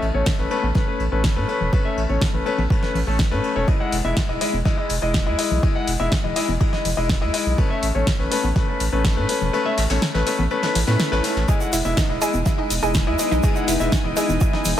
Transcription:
0.02 A1, ride
0.14 A1 A3 C#4 C#5, high conga
0.26 kick, snare, ride
0.38 A1 A3 C#4 B4, snare
0.50 A3 C#4 B4, ride
0.63 A1, high conga
0.74 A3 C#4 B4, kick, snare, ride, low conga
0.87 A3 C#4 B4
1.00 A1, ride
1.12 A1 A3 C#4 B4
1.24 kick, snare, ride
1.36 A2 A3 C#4 B4, ride
1.48 A3 C#4 B4, ride
1.60 E1, low conga
1.73 A3 C#4 B4, kick, ride
1.85 A3 C#4 E5
1.97 A1, ride
2.09 A1 A3 C#4 C#5, ride, high conga
2.22 kick, snare, ride
2.34 A1 A3 C#4 B4, low conga
2.46 A3 C#4 B4, ride
2.58 A1, ride, high conga, low conga
2.70 A3 C#4 B4, kick, ride
2.83 A3 C#4 B4, snare
2.95 A1, open hi-hat, low conga
3.07 A1 A3 C#4 A4
3.19 kick, snare, ride
3.31 A2 A3 C#4 B4, snare
3.43 ride
3.56 E1 A3 C#4 C#5
3.68 E4 D#5, kick, ride
3.80 G#3 E4 F#5
3.92 E1, open hi-hat, ride
4.04 E1 G#3 E4 E5, high conga
4.17 kick, snare, ride
4.28 E1 G#3 E4 D#5, snare
4.41 G#3 E4 D#5, open hi-hat, ride
4.53 E1, high conga
4.65 G#3 E4 D#5, kick, snare, ride, low conga
4.78 G#3 E4 D#5
4.89 E1, open hi-hat, ride
5.02 E1 G#3 E4 D#5
5.14 kick, snare, ride
5.26 E2 G#3 E4 D#5, ride
5.38 G#3 E4 D#5, open hi-hat, ride
5.51 B1, low conga
5.63 G#3 E4 D#5, kick, ride
5.75 G#3 E4 F#5
5.87 E1, open hi-hat, ride
6.00 E1 G#3 E4 E5, ride, high conga
6.12 kick, snare, ride
6.24 E1 G#3 E4 D#5, low conga
6.36 G#3 E4 D#5, open hi-hat, ride
6.48 E1, ride, high conga, low conga
6.60 G#3 E4 D#5, kick, ride
6.73 G#3 E4 D#5, snare
6.85 E1, open hi-hat, low conga
6.97 E1 G#3 E4 D#5
7.09 kick, snare, ride
7.21 E2 G#3 E4 D#5, snare
7.34 G#3 E4 D#5, open hi-hat, ride
7.46 B1
7.58 A3 C#4 B4, kick, ride
7.70 A3 C#4 E5
7.83 A1, open hi-hat, ride
7.95 A1 A3 C#4 C#5, high conga
8.07 kick, snare, ride
8.19 A1 A3 C#4 B4, snare
8.31 A3 C#4 B4, open hi-hat, ride
8.44 A1, high conga
8.56 A3 C#4 B4, kick, snare, ride, low conga
8.68 A3 C#4 B4
8.80 A1, open hi-hat, ride
8.92 A1 A3 C#4 B4
9.05 kick, snare, ride
9.17 A2 A3 C#4 B4, ride
9.28 A3 C#4 B4, open hi-hat, ride
9.41 E1, low conga
9.53 A3 C#4 B4, ride
9.66 A3 C#4 E5
9.77 A1, snare, open hi-hat, ride
9.89 A1 A3 C#4 C#5, snare, open hi-hat, ride, high conga
10.02 snare, ride
10.14 A1 A3 C#4 B4, snare, ride, low conga
10.26 A3 C#4 B4, snare, open hi-hat, ride
10.39 A1, ride, high conga, low conga
10.50 A3 C#4 B4, ride, swell
10.63 A3 C#4 B4, snare, ride
10.75 A1, snare, open hi-hat, ride, low conga
10.87 A2 A3 C#4 B4, snare, ride, high conga
11.00 snare, ride
11.12 A1 A3 C#4 B4, snare, ride
11.24 A3 C#4 B4, snare, open hi-hat, ride
11.36 A1, snare, ride
11.48 E3 G#3 B3 D#4 E4 G#4 D#5 G#5, kick, ride, shaker
11.60 G#3 E4 F#5, shaker
11.72 E1 E4, open hi-hat, ride, shaker
11.84 E1 G#3 E4 E5, high conga, shaker
11.97 D#4, kick, snare, ride, shaker
12.09 E1 G#3 E4 D#5, snare
12.21 G#3 E4 G#4 D#5, open hi-hat, ride, shaker
12.34 E1, high conga, shaker
12.45 G#3 E4 D#5, kick, snare, ride, low conga, shaker
12.58 G#3 D#4 E4 D#5
12.70 E1, open hi-hat, ride, shaker
12.82 E1 G#3 E4 G#4 D#5, shaker
12.94 kick, snare, ride, shaker
13.07 E2 G#3 E4 D#5, ride
13.19 G#3 E4 D#5, open hi-hat, ride, shaker
13.31 B1 D#4, low conga, shaker
13.43 G#3 E4 G#4 D#5, kick, ride, shaker
13.56 G#3 E4 F#5, shaker
13.68 E1 E4, open hi-hat, ride, shaker
13.80 E1 G#3 E4 E5, ride, high conga, shaker
13.92 D#4, kick, snare, ride, shaker
14.04 E1 G#3 E4 D#5, low conga
14.16 G#3 E4 G#4 D#5, open hi-hat, ride, shaker
14.29 E1, ride, high conga, low conga, shaker
14.40 G#3 E4 D#5, kick, ride, shaker
14.53 G#3 D#4 E4 D#5, snare
14.65 E1, open hi-hat, low conga, shaker

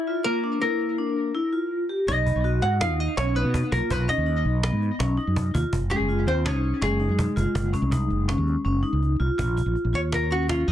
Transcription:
Already playing: E4 E5
0.07 F4
0.24 A#3 A#4
0.44 D4
0.62 A#3 E4 A#4
0.98 D4
1.35 E4
1.53 F4
1.89 G4
2.08 B1 D#4 D#5, cajon bass
2.26 B3, cajon bass
2.36 B1
2.44 F#4, cajon slap
2.62 G#2 F#4 F#5, cajon slap
2.81 D#4 F4 F5, cajon slap
2.89 D#2
2.99 D#4 D#5, cajon slap
3.17 B1 C#4 C#5, cajon slap
3.35 B3 D#4 B4, cajon slap
3.45 B2
3.54 cajon bass
3.72 B1 A#3 F4 A#4, cajon bass
3.90 B1 B3 B4, cajon bass
4.08 C#4 D#4 D#5, cajon bass
4.18 D#2
4.26 D#4, cajon slap
4.45 B1, cajon slap
4.63 B3, cajon slap
4.72 G#2
4.82 cajon slap
4.99 B1 C#4, cajon slap
5.17 D#4, cajon slap
5.27 F#2
5.36 cajon bass
5.54 D#2 F4, cajon bass
5.73 F#1, cajon bass
5.90 G#3 C#4 G#4, cajon bass, cajon slap
6.00 F#1
6.09 F4, cajon slap
6.27 D#2 C4 C5
6.45 C#4 D#4 C#5, cajon slap
6.54 C2
6.64 cajon slap
6.82 F#1 G#3 C#4 G#4, cajon slap
7.00 D#4, cajon slap
7.09 F#2
7.19 cajon bass
7.36 F#1 F4, cajon bass
7.55 F#1, cajon bass
7.73 C#4, cajon bass, cajon slap
7.82 C2
7.91 D#4, cajon bass
8.10 F#1, cajon slap
8.28 C#4, cajon slap
8.38 D#2
8.47 cajon slap
8.65 F#1 C#4, cajon slap
8.83 D#4, cajon slap
8.93 C#2
9.03 cajon slap
9.20 C2 F4, cajon slap
9.38 A#1 F4, cajon bass
9.57 F4, cajon bass
9.66 A#1
9.76 cajon slap
9.85 A#1
9.93 D#2 F4 C#5
10.12 A#4, cajon slap
10.31 C#4 F#4
10.49 F4, cajon slap
10.68 F2 D#4 F4, cajon slap

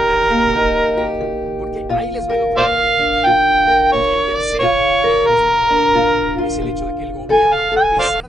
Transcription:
Already playing: D#3 A#3 D#4 G4 A#4
0.30 A#3
0.55 D#3 D#4
0.98 G4
1.21 D#3
1.89 A#2 F4
2.30 A#4
2.56 A#2 C5 D5 F5
2.99 D4
3.25 A#2 F4 G5
3.67 A#4
3.92 A#2 C#5
4.35 D5
4.59 A#2 F4 C#5
5.04 A#4
5.27 A#2 A#4
5.70 D4
5.95 A#2 F4
6.38 F4
6.62 A#2
7.29 F3 A4 G#5
7.53 F5
7.72 A4
7.76 G#5
7.97 F3 C5 D5 F5

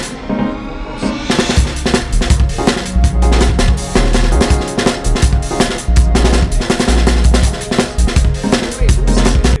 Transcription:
Already playing: riser
0.03 closed hi-hat
0.29 G#3 A#3 C4 C#4 D#4
0.39 G#3 A#3 C4 C#4 D#4
0.84 reverse cymbal
1.02 G#3 A#3 C4 C#4 D#4
1.30 snare
1.39 snare
1.49 snare
1.57 F#3 G#4 C#5 F5, kick, closed hi-hat, impact
1.66 snare
1.76 closed hi-hat
1.86 snare
1.94 snare, closed hi-hat
2.12 D#1, closed hi-hat
2.21 snare
2.30 kick, closed hi-hat
2.40 kick
2.49 open hi-hat
2.58 C#4 D#4 F4 F#4 G#4
2.67 snare, closed hi-hat
2.76 snare
2.86 closed hi-hat
2.95 A#1
3.04 kick, closed hi-hat
3.22 C#4 D#4 F4 F#4 G#4, closed hi-hat
3.31 C#4 D#4 F4 F#4 G#4, snare
3.40 snare, closed hi-hat
3.50 kick
3.59 D#1, snare, closed hi-hat
3.68 kick
3.77 open hi-hat
3.95 D#1 C#4 D#4 F4 F#4 G#4, snare, closed hi-hat
4.04 snare
4.13 snare, closed hi-hat
4.23 snare
4.32 C#2 C#4 D#4 F4 F#4 G#4, closed hi-hat
4.41 snare, closed hi-hat
4.50 D#5, kick, closed hi-hat
4.60 snare
4.68 closed hi-hat
4.78 snare
4.86 snare, closed hi-hat
5.04 D#1, closed hi-hat
5.15 snare
5.22 kick, closed hi-hat
5.33 kick
5.42 open hi-hat
5.51 C#4 D#4 F4 F#4 G#4
5.60 snare, closed hi-hat
5.70 snare
5.78 closed hi-hat
5.88 A#1
5.96 kick, closed hi-hat
6.15 C#4 D#4 F4 F#4 G#4, snare, closed hi-hat
6.24 C#4 D#4 F4 F#4 G#4, snare, closed hi-hat
6.33 snare, closed hi-hat
6.42 kick
6.51 D#1, closed hi-hat
6.60 snare
6.70 snare, closed hi-hat
6.79 snare, closed hi-hat
6.88 A#1 C#4 D#4 F4 F#4 G#4, snare, closed hi-hat
6.97 snare
7.07 snare, closed hi-hat
7.15 snare
7.24 kick, closed hi-hat
7.34 snare, closed hi-hat
7.43 A#4 C5, kick, closed hi-hat
7.52 snare
7.61 closed hi-hat
7.71 snare
7.79 snare, closed hi-hat
7.98 A#1, closed hi-hat
8.07 snare
8.16 kick, closed hi-hat
8.25 kick
8.34 open hi-hat
8.43 G#3 A#3 C4 C#4 D#4
8.52 snare, closed hi-hat
8.62 snare
8.71 closed hi-hat
8.80 F1
8.89 kick, closed hi-hat
9.07 G#3 A#3 C4 C#4 D#4, closed hi-hat
9.17 G#3 A#3 C4 C#4 D#4, snare
9.25 snare, closed hi-hat
9.35 kick
9.44 A#1, snare, closed hi-hat
9.53 kick

